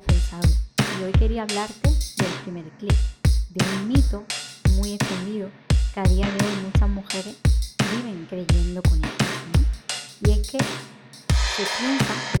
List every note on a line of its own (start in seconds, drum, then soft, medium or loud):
0.09 kick loud
0.09 open hi-hat medium
0.42 kick medium
0.42 tambourine medium
0.78 snare loud
0.78 open hi-hat medium
0.78 tambourine loud
1.14 kick medium
1.49 open hi-hat medium
1.67 tambourine soft
1.84 kick medium
1.84 tambourine medium
2.01 tambourine medium
2.17 snare loud
2.17 open hi-hat medium
2.17 tambourine medium
2.90 kick loud
2.90 open hi-hat medium
3.25 kick medium
3.25 tambourine medium
3.59 snare loud
3.59 open hi-hat medium
3.59 tambourine medium
3.95 kick medium
3.95 tambourine medium
4.30 open hi-hat medium
4.48 tambourine soft
4.65 kick medium
4.65 tambourine medium
4.83 tambourine medium
5.00 snare loud
5.00 open hi-hat medium
5.00 tambourine medium
5.70 kick loud
5.70 open hi-hat medium
6.05 kick medium
6.05 tambourine medium
6.23 snare soft
6.39 snare loud
6.39 open hi-hat medium
6.39 tambourine loud
6.75 kick medium
7.10 open hi-hat medium
7.28 tambourine soft
7.45 kick medium
7.45 tambourine medium
7.62 tambourine medium
7.79 snare medium
7.79 open hi-hat medium
7.79 tambourine medium
8.49 kick loud
8.49 open hi-hat medium
8.49 tambourine soft
8.85 kick medium
8.85 tambourine medium
9.03 snare soft
9.03 tambourine soft
9.19 snare loud
9.19 open hi-hat medium
9.19 tambourine medium
9.54 kick medium
9.54 tambourine medium
9.73 tambourine soft
9.89 open hi-hat medium
10.09 tambourine soft
10.25 kick medium
10.25 tambourine medium
10.44 tambourine medium
10.59 snare loud
10.59 open hi-hat medium
10.59 tambourine medium
10.79 tambourine soft
11.13 tambourine soft
11.30 kick loud
11.30 crash loud
11.30 tambourine medium
11.30 crash medium
11.65 tambourine medium
11.65 crash medium
12.00 snare loud
12.00 tambourine medium
12.00 crash medium
12.35 kick medium
12.35 crash medium